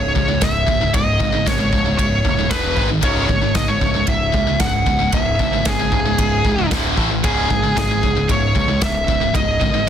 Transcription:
Already playing: C#1 C#2 G#2 C#5
0.15 C#2 G#2, kick
0.29 C#2 G#2
0.41 C#1 C#2 G#2 E5, kick, snare, ride bell
0.68 C#2 G#2, kick
0.82 C#2 G#2
0.94 C#1 C#2 G#2 D#5, kick, ride bell
1.20 G#1 C#2 G#2, kick
1.34 C#2 G#2
1.46 G#1 C#2 G#2 C#5, kick, snare, ride bell
1.59 C#2 G#2
1.72 C#1 C#2 G#2, kick
1.85 C#2 G#2
1.98 C#1 C#2 G#2 C#5, kick, ride bell
2.24 D#1 C#2 G#2, kick
2.37 C#2 G#2
2.50 E1 E2 B2 E3 B4, kick, snare, ride bell
2.77 G#1 G#2 D#3 G#3, kick
2.90 G#2 D#3
3.03 C#1 C#2 G#2 C#3 C#5, kick, ride bell
3.29 G#1 C#2 G#2, kick
3.42 C#2 G#2
3.55 G#1 C#2 G#2 D#5, kick, snare, ride bell
3.68 C#2 G#2 C#5
3.81 C#1 C#2 G#2, kick
3.94 C#2 G#2
4.07 C#1 C#2 G#2 E5, kick, ride bell
4.34 C#2 G#2, kick
4.47 C#2 G#2
4.60 C#1 C#2 G#2 F#5, kick, snare, ride bell
4.87 C#2 G#2, kick
5.01 C#2 G#2
5.12 C#1 C#2 G#2 E5, kick, ride bell
5.39 G#1 C#2 G#2, kick
5.52 C#2 G#2
5.65 G#1 C#2 G#2 G#4, kick, snare, ride bell
5.79 C#2 G#2
5.92 C#1 C#2 G#2, kick
6.05 C#2 G#2
6.18 C#1 C#2 G#2, kick, ride bell
6.44 C#1 C#2 G#2, kick
6.58 C#2 G#2
6.70 D1 D2 A2 D3, kick, snare, ride bell
6.97 A1 A2 E3 A3, kick
7.11 A2 E3
7.23 C#1 C#2 G#2 C#3 G#4, kick, ride bell
7.49 G#1 C#2 G#2, kick
7.62 C#2 G#2
7.75 G#1 C#2 G#2 G#4, kick, snare, ride bell
7.88 C#2 G#2
8.02 C#1 C#2 G#2, kick
8.15 C#2 G#2
8.28 C#1 C#2 G#2 C#5, kick, ride bell
8.55 C#2 G#2, kick
8.68 C#2 G#2
8.80 C#1 C#2 G#2 E5, kick, snare, ride bell
9.07 C#2 G#2, kick
9.20 C#2 G#2
9.34 C#1 C#2 G#2 D#5, kick, ride bell
9.60 G#1 C#2 G#2, kick
9.74 C#2 G#2

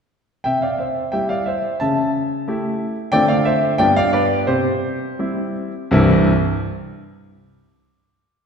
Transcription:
0.44 C3 E5 G5
0.62 D5 F5
0.79 C5 E5
1.12 G3 E4 G4 E5 G5
1.29 D5 F5
1.46 C5 E5
1.80 C#3 E5 A5
2.48 A3 E4 G4
3.12 D3 A3 C4 F4 D5 G5
3.28 D5 F5
3.45 C5 E5
3.78 G2 G3 B3 F4 D5 G5
3.96 D5 F5
4.13 B4 D5
4.47 C3 G4 C5
5.19 G3 C4 E4
5.91 C2 G2 E3 G3 C4 E4

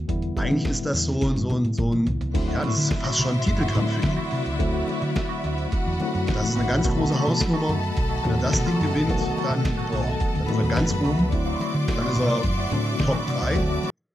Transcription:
Already playing: D#3 B3 F#4
0.08 E2 D3 G3 B3 E4, kick, closed hi-hat
0.22 closed hi-hat
0.36 D3 G3 B3 E4, kick, closed hi-hat, muted conga
0.51 E3, closed hi-hat
0.65 kick, snare, closed hi-hat, high conga
0.79 closed hi-hat
0.93 E2, open hi-hat, muted conga
1.08 snare, closed hi-hat
1.21 kick, snare, closed hi-hat
1.36 G2, closed hi-hat
1.50 closed hi-hat, high tom, muted conga, low conga
1.64 A2, closed hi-hat
1.78 kick, closed hi-hat, mid tom, high conga
1.92 B2, closed hi-hat, mid tom, high conga
2.06 C2, closed hi-hat, floor tom, high conga
2.21 C#2, closed hi-hat, floor tom
2.34 D2 D3 F3 A3 C4 E4 F#4 D5 E5 C6, muted clean electric guitar stroke, kick, closed hi-hat, crash
2.41 F#3
2.48 C4 E4 F#4
2.62 C4 E4 F#4, closed hi-hat, muted conga
2.76 D3, muted clean electric guitar stroke, closed hi-hat
2.90 muted clean electric guitar stroke, kick, snare, closed hi-hat, high conga
3.04 C4 E4 F#4
3.18 C3 C4 E4 F#4, closed hi-hat, muted conga, low conga
3.32 muted clean electric guitar stroke, closed hi-hat
3.47 F#2, muted clean electric guitar stroke, kick, closed hi-hat
3.60 C4 E4 F#4
3.74 A2 D3 F#3 A3 C4 E4, muted clean electric guitar stroke, closed hi-hat, muted conga, low conga
3.89 muted clean electric guitar stroke, closed hi-hat
4.02 D3, muted clean electric guitar stroke, kick, snare, closed hi-hat, high conga
4.17 C4 E4 F#4, high conga
4.31 C3 C4 E4 F#4, open hi-hat
4.45 C#2, muted clean electric guitar stroke, closed hi-hat
4.59 D2 D3 F#3 A3 C4 E4 B5, muted clean electric guitar stroke, kick, closed hi-hat
4.73 C4 E4 F#4
4.87 C4 E4 F#4, closed hi-hat, muted conga
5.02 D3, muted clean electric guitar stroke, closed hi-hat
5.15 muted clean electric guitar stroke, kick, snare, closed hi-hat, high conga
5.29 C4 E4 F#4
5.43 D2 C4 E4 F#4, closed hi-hat, muted conga
5.58 muted clean electric guitar stroke, closed hi-hat
5.72 F#4 F#5, muted clean electric guitar stroke, kick, closed hi-hat
5.86 E2, muted clean electric guitar stroke
6.00 D3 F#3 A3 C4 E4, closed hi-hat, muted conga
6.08 F#4
6.14 F#2, muted clean electric guitar stroke, closed hi-hat
6.27 kick, snare, closed hi-hat, high conga
6.42 A2, muted clean electric guitar stroke, high conga
6.56 A1 C4 E4 F#4, open hi-hat
6.70 A#1, muted clean electric guitar stroke, closed hi-hat
6.84 B1 D#3 F#3 A3 B3 F#4 A4 D#5 F#5 A5, kick, closed hi-hat
6.98 A3 D#4 F#4
7.12 A3 D#4 F#4, closed hi-hat, muted conga
7.26 B2, muted clean electric guitar stroke, closed hi-hat
7.40 muted clean electric guitar stroke, kick, snare, closed hi-hat, high conga
7.54 A3 D#4 F#4
7.67 F#2 A3 D#4 F#4, closed hi-hat, muted conga, low conga
7.82 muted clean electric guitar stroke, closed hi-hat
7.95 B1, muted clean electric guitar stroke, kick, closed hi-hat
8.10 A3 D#4 F#4
8.24 D#2 C3 F#3 A3 B3 F#4, muted clean electric guitar stroke, closed hi-hat, muted conga, low conga
8.31 D#3
8.38 muted clean electric guitar stroke, closed hi-hat
8.52 B2, muted clean electric guitar stroke, kick, snare, closed hi-hat, high conga
8.66 A3 D#4 F#4, high conga
8.80 F#2 A3 D#4 F#4, open hi-hat
8.94 A#1, muted clean electric guitar stroke, closed hi-hat
9.08 B1 D#3 F#3 A3 B3 F#4 A5, muted clean electric guitar stroke, kick, closed hi-hat
9.22 A3 D#4 F#4, closed hi-hat
9.36 A3 D#4 F#4, closed hi-hat, muted conga
9.50 B2, muted clean electric guitar stroke, closed hi-hat
9.64 muted clean electric guitar stroke, kick, snare, closed hi-hat, high conga
9.78 A3 D#4 F#4, closed hi-hat
9.91 B1 A3 D#4 F#4, open hi-hat
10.06 muted clean electric guitar stroke, snare, closed hi-hat
10.20 muted clean electric guitar stroke, kick, closed hi-hat
10.34 D2, muted clean electric guitar stroke, closed hi-hat
10.48 D#3 F#3 A3 B3 F#4 B4 B5, closed hi-hat, muted conga
10.62 D#2, muted clean electric guitar stroke, closed hi-hat
10.76 kick, snare, closed hi-hat, high conga
10.90 F#2, muted clean electric guitar stroke, closed hi-hat, high conga
11.04 C2 A3 D#4 F#4, open hi-hat
11.18 C#2, muted clean electric guitar stroke, closed hi-hat
11.32 D2 D3 F#3 A3 C4 E4 F#4 D5 E5 C6 D6, kick, closed hi-hat
11.46 C4 E4 F#4
11.60 C4 E4 F#4, closed hi-hat, muted conga
11.74 D3, muted clean electric guitar stroke, closed hi-hat
11.88 muted clean electric guitar stroke, kick, snare, closed hi-hat, high conga
12.02 C4 E4 F#4
12.16 C3 C4 E4 F#4, closed hi-hat, low conga
12.30 muted clean electric guitar stroke, closed hi-hat
12.43 F#2, muted clean electric guitar stroke, kick, closed hi-hat
12.58 C4 E4 F#4
12.71 A2 D3 F#3 A3 C4 D4, muted clean electric guitar stroke, closed hi-hat, muted conga, low conga
12.85 muted clean electric guitar stroke, closed hi-hat
12.99 D3, muted clean electric guitar stroke, kick, snare, closed hi-hat, high conga
13.13 C4 E4 F#4, high conga
13.27 C3 C4 E4 F#4, open hi-hat
13.41 C#2, muted clean electric guitar stroke, closed hi-hat
13.55 D2 D3 F#3 A3 C4 F#4 A5, muted clean electric guitar stroke, kick, closed hi-hat
13.69 C4 E4 F#4
13.83 C4 E4 F#4, closed hi-hat, muted conga

